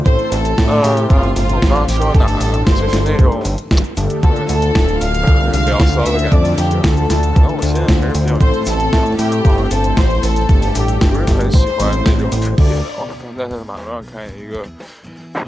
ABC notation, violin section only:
X:1
M:4/4
L:1/8
Q:1/4=115
K:Dm
V:1 name="Violin section"
[cc'] [Aa]2 [Gg] [Ff] [Ff]2 [Gg] | [Aa]2 [cc']2 z4 | [Aa] [Aa]2 [ff']2 [ff']2 [ee'] | [dd'] [Gg] [Aa]4 z2 |
[cc'] [Aa]2 [Gg]2 [Aa] [cc'] [Aa]- | [Aa] [Gg]2 z [cc']3 z | d z6 z |]